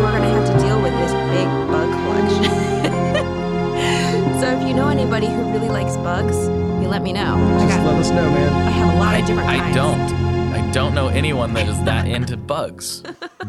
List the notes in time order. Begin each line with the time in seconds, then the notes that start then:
Already playing: B1 B2 B3 G#4 D5 F5 G#5
0.17 D4 F4
0.53 C2 C3 G4 E5 G5 A#5
0.92 A#3
1.29 C#4 E4
1.68 F1 F2 G4 F5 G5 G#5
1.80 F2
1.89 F2
2.01 F2
2.09 F2 G#3
2.20 F2
2.30 F2
2.39 F2
2.51 F4
2.70 F2
2.89 F2 F4 C5
2.94 F5 G#5
3.01 F2
3.23 F2
3.34 F2 G#4
3.55 F2
3.65 F2
3.77 F2
3.82 F4
3.88 F2
3.97 F2
4.08 F2
4.19 F2
4.26 F2 C3
4.41 F2
4.52 F2
4.64 F2
4.74 F2 G#3
4.87 F2
4.99 F2
5.11 F2
5.21 F2 F4
5.32 F2
5.45 F2
5.55 F2
5.68 F2 C5
5.80 F2
5.93 F2
6.05 F2
6.17 F2 G#4
6.28 F2
6.43 F2
6.55 F2
6.66 F2 F4
6.78 F2
6.92 F2
7.03 F2
7.19 F1 F2 F4 F5 G#5
7.28 F2 F3
7.35 F2 G#3
7.41 F2 C4
7.49 F2 F4
7.56 F2 C5
7.63 F2
7.70 F2
7.77 F2
7.84 F2
7.91 F2
7.98 F2
8.05 F2
8.11 F2
8.18 F2
8.25 F2
8.32 F2
8.39 F2
8.45 F2
8.52 F2
8.59 F2
8.66 F2
8.73 F2
8.80 F2
8.88 F2
8.95 F2
9.01 F2
9.09 F2
9.16 F2
9.23 F2
9.30 F2
9.36 F2
9.43 F2
9.51 F2
9.58 F2
9.65 F2
9.71 F2
9.77 F2
9.85 F2
9.92 F2
9.99 F2
10.06 F2
10.12 F2
10.19 F2
10.27 F2
10.33 F2
10.40 F2
10.47 F2
10.55 F2
10.62 F2
10.69 F2
10.75 F2
10.82 F2
10.89 F2
10.96 F2
11.03 F2
11.10 F2
11.17 F2
11.24 F2
11.31 F2
11.39 F2
11.46 F2
11.53 F2
11.59 F2
11.66 F2
11.73 F2
11.80 F2
11.87 F2
11.94 F2